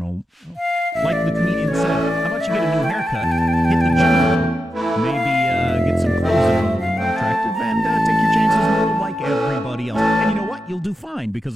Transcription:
0.57 flute F5
0.94 tuba A1, flute E5
1.12 flute D5
1.34 flute D5
1.68 accordion E3 A3 C#4, flute C#5
1.99 flute E5
2.04 flute D5
2.41 flute E5
2.47 accordion E3 A3 E4
2.83 flute G5
2.90 flute A5
2.99 flute G5
3.07 flute A5
3.15 flute G5
3.22 tuba E2, flute A5
3.32 flute G5
3.38 flute A5
3.48 flute G5
3.54 flute A5
3.65 flute G5
3.72 flute A5
3.81 flute G5
3.90 flute G5 A5
3.96 accordion E3 A3 C#4
4.72 accordion E3 A3 E4
5.11 flute F5
5.49 tuba F1
5.68 flute E5
6.06 flute D5
6.22 accordion F3 A3 C4, flute E5
6.80 flute F5
6.97 accordion F3 A3 C4, flute G5
7.16 flute A5
7.54 flute A#5
7.71 tuba A1, flute A5
8.45 accordion E3 A3 C#4
9.20 accordion E3 A3 C#4
9.93 tuba A1, accordion E3 A3 C#4, flute A5

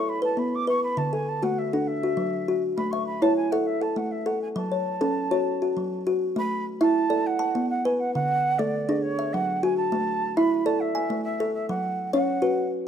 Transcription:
Already playing: kalimba E5, flute C#6
0.09 flute B5
0.22 kalimba B4, flute A5
0.37 kalimba B3, flute B5
0.55 flute D6
0.67 kalimba B4, flute C#6
0.83 flute B5
0.97 kalimba D3, flute A5
1.13 kalimba A4, flute G#5
1.28 flute A5
1.43 kalimba A3 F#4, flute F#5
1.58 flute E5
1.73 kalimba D4 A4, flute F#5
1.87 flute E5
2.03 kalimba F#4
2.17 kalimba F#3
2.48 kalimba F#4
2.77 kalimba A3, flute B5
2.91 kalimba E5, flute C#6
3.06 flute B5
3.21 kalimba E4 C#5, flute A5
3.36 flute G#5
3.51 kalimba A4 E5, flute F#5
3.66 flute E5
3.81 kalimba A4, flute A5
3.96 kalimba A3, flute F#5
4.11 flute E5
4.26 kalimba A4, flute F#5
4.42 flute G#5
4.56 kalimba F#3, flute A5
4.72 kalimba C#5
5.01 kalimba C#4 A4
5.31 kalimba F#4 C#5
5.62 kalimba F#4
5.77 kalimba F#3
6.07 kalimba F#4
6.36 kalimba A3, flute B5
6.81 kalimba E4 E5, flute A5
7.10 kalimba A4 D5
7.26 flute F#5
7.39 kalimba A5
7.55 kalimba B3
7.69 flute F#5
7.84 kalimba B4, flute G#5
7.99 flute F#5
8.14 kalimba D3, flute F#5
8.58 kalimba A3 A4, flute D5
8.89 kalimba D4 G#4
9.01 flute C#5
9.19 kalimba E5
9.33 kalimba F#3, flute F#5
9.63 kalimba F#4, flute G#5
9.77 flute A5
9.92 kalimba A3
10.36 kalimba E4 E5, flute B5
10.65 kalimba A4 D5, flute A5
10.80 flute E5
10.95 kalimba G#5
11.10 kalimba A3
11.24 flute E5
11.40 kalimba A4
11.54 flute E5
11.69 kalimba F#3, flute F#5
12.13 kalimba C#4 C#5, flute F#5
12.42 kalimba F#4 B4

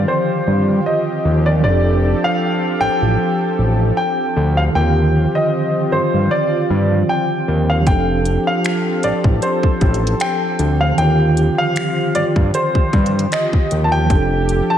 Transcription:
Already playing: tine electric piano D3 D#3 F4 G4, analog synth pad F3 C4 F4 G4
0.08 grand piano C5
0.47 analog synth bass G2
0.86 grand piano D#5
1.25 analog synth bass D#2
1.46 grand piano D5
1.59 tine electric piano F3 D4
1.64 analog synth bass F1, analog synth pad F3 C4 A4, tine electric piano G4, grand piano D5
1.69 tine electric piano A4
2.24 grand piano F5
2.81 analog synth bass A1, grand piano G5
3.02 analog synth bass A1
3.59 analog synth bass A1
3.97 grand piano G5
4.36 analog synth bass D2
4.57 grand piano F5
4.71 tine electric piano D3 D#3
4.75 analog synth bass D#2, analog synth pad F3 F4, tine electric piano F4, grand piano G5
4.81 tine electric piano G4
5.35 grand piano D#5
5.92 analog synth bass G2, grand piano C5
6.14 analog synth bass G2
6.31 grand piano D5
6.70 analog synth bass G2
7.09 grand piano G5
7.48 analog synth bass D#2
7.70 grand piano F5
7.82 tine electric piano F3 D4
7.86 analog synth bass F1, analog synth pad F3 G4 A4, tine electric piano G4, grand piano G5, kick, closed hi-hat
7.92 tine electric piano A4
8.25 closed hi-hat
8.47 grand piano F5
8.64 finger snap, closed hi-hat
9.03 analog synth bass A1, grand piano D5, closed hi-hat
9.24 analog synth bass A1, kick
9.42 grand piano C5, closed hi-hat
9.63 kick
9.81 analog synth bass A1, kick, closed hi-hat
9.94 closed hi-hat
10.07 closed hi-hat
10.20 grand piano G5, finger snap, closed hi-hat
10.59 analog synth bass D2, closed hi-hat
10.81 grand piano F5
10.94 tine electric piano D3 D#3, analog synth pad G4
10.98 analog synth bass D#2, analog synth pad F3 F4, tine electric piano F4, grand piano G5, closed hi-hat
11.04 tine electric piano G4
11.37 closed hi-hat
11.58 grand piano F5
11.76 finger snap, closed hi-hat
12.15 analog synth bass G2, grand piano D5, closed hi-hat
12.36 analog synth bass G2, kick
12.54 grand piano C5, closed hi-hat
12.75 kick
12.93 analog synth bass G2, kick, closed hi-hat
13.06 closed hi-hat
13.19 closed hi-hat
13.32 grand piano D#5, finger snap, closed hi-hat
13.53 kick
13.71 analog synth bass D#2, closed hi-hat
13.84 grand piano A5
13.92 grand piano G5
14.06 tine electric piano F3 D4, analog synth pad F3
14.10 analog synth bass F1, tine electric piano G4, analog synth pad A4, kick, closed hi-hat
14.16 tine electric piano A4
14.49 closed hi-hat
14.70 grand piano A5

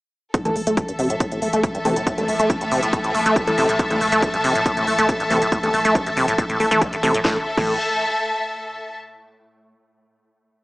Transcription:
0.34 acid bass A2, synth drone A2 A3, string section A4, kick, closed hi-hat
0.45 808-style bass A1, acid bass G2, synth stab E3 A3 A4, closed hi-hat
0.56 808-style bass A1, acid bass A3, open hi-hat
0.67 808-style bass A1, acid bass A3, closed hi-hat
0.77 acid bass C3, kick, closed hi-hat
0.88 808-style bass A1, acid bass G2, string section E5, closed hi-hat
0.99 808-style bass A1, acid bass C3, open hi-hat
1.10 808-style bass A1, acid bass A2, closed hi-hat
1.20 acid bass A2, kick, closed hi-hat
1.32 808-style bass A1, acid bass A2, closed hi-hat
1.42 808-style bass A1, acid bass A3, open hi-hat
1.53 808-style bass A1, acid bass A3, closed hi-hat
1.64 acid bass G2, kick, closed hi-hat
1.68 string section A5
1.75 808-style bass A1, acid bass G2, closed hi-hat
1.85 808-style bass A1, acid bass C3, synth stab E3 A3 A4, open hi-hat
1.96 808-style bass A1, acid bass A2, closed hi-hat
2.07 acid bass A2, kick, closed hi-hat
2.18 808-style bass A1, acid bass G2, synth stab E3 A3 A4, closed hi-hat
2.28 808-style bass A1, acid bass A3, open hi-hat
2.39 808-style bass A1, acid bass A3, closed hi-hat
2.50 acid bass C3, kick, closed hi-hat
2.61 808-style bass A1, acid bass G2, closed hi-hat
2.71 808-style bass A1, acid bass C3, open hi-hat
2.83 808-style bass A1, acid bass A2, closed hi-hat
2.93 acid bass A2, kick, closed hi-hat
3.04 808-style bass A1, acid bass A2, closed hi-hat
3.15 808-style bass A1, acid bass A3, open hi-hat
3.26 808-style bass A1, acid bass A3, closed hi-hat
3.36 acid bass G2, kick, closed hi-hat
3.47 808-style bass A1, acid bass G2, synth stab E3 A3 A4, closed hi-hat
3.58 808-style bass A1, acid bass C3, synth stab E3 A3 A4, open hi-hat
3.69 808-style bass A1, acid bass A2, closed hi-hat
3.79 acid bass A2, kick, closed hi-hat
3.91 808-style bass A1, acid bass G2, synth stab E3 A3 A4, closed hi-hat
4.01 808-style bass A1, acid bass A3, open hi-hat
4.12 808-style bass A1, acid bass A3, closed hi-hat
4.23 acid bass C3, kick, closed hi-hat
4.34 808-style bass A1, acid bass G2, closed hi-hat
4.44 808-style bass A1, acid bass C3, open hi-hat
4.55 808-style bass A1, acid bass A2, closed hi-hat
4.66 acid bass A2, kick, closed hi-hat
4.77 808-style bass A1, acid bass A2, closed hi-hat
4.87 808-style bass A1, acid bass A3, open hi-hat
4.98 808-style bass A1, acid bass A3, closed hi-hat
5.09 acid bass G2, kick, closed hi-hat
5.20 808-style bass A1, acid bass G2, closed hi-hat
5.30 808-style bass A1, acid bass C3, synth stab E3 A3 A4, open hi-hat
5.42 808-style bass A1, acid bass A2, closed hi-hat
5.52 acid bass A2, kick, closed hi-hat
5.63 808-style bass A1, acid bass G2, synth stab E3 A3 A4, closed hi-hat
5.74 808-style bass A1, acid bass A3, open hi-hat
5.85 808-style bass A1, acid bass A3, closed hi-hat
5.95 acid bass C3, kick, closed hi-hat
6.06 808-style bass A1, acid bass G2, closed hi-hat
6.17 808-style bass A1, acid bass C3, open hi-hat
6.28 808-style bass A1, acid bass A2, closed hi-hat
6.38 acid bass A2, kick, closed hi-hat
6.50 808-style bass A1, acid bass A2, closed hi-hat
6.60 808-style bass A1, synth stab E3 A3 A4, acid bass A3, open hi-hat
6.71 808-style bass A1, synth stab E3 A3 A4, acid bass A3, closed hi-hat
6.82 acid bass G2, kick, closed hi-hat
6.93 808-style bass A1, acid bass G2, closed hi-hat
7.03 808-style bass A1, acid bass C3, synth stab E3 A3 A4, open hi-hat
7.14 808-style bass A1, acid bass A2, closed hi-hat
7.25 808-style bass A1, acid bass A2, synth stab E3 A3 A4, string section A4, kick, snare
7.32 string section E5
7.38 string section A5
7.57 808-style bass A1, acid bass A2, synth stab E3 A3 A4, kick, crash

